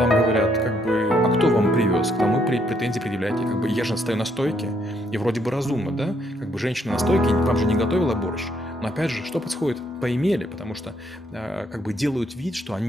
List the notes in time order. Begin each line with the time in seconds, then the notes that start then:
Already playing: B4
0.10 A2 A3 D#5
0.35 C#5
0.87 B4
1.10 B2 F#3 A4
1.39 G#4
1.65 E4
1.93 F#4
2.18 E3 G#3 F#4
3.30 B2 E4
4.46 G#2
5.65 C#3
6.90 E2
6.95 B2
7.01 G#3
7.06 B3
7.12 E4
7.18 G#4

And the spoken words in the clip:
вам говорят, как бы, а кто вам привез? К тому претензии предъявляете. Как бы я же стою на стойке, и вроде бы разумно, да? Как бы женщина на стойке вам же не готовила борщ. Но опять же, что происходит? Поимели, потому что э, как бы делают вид, что они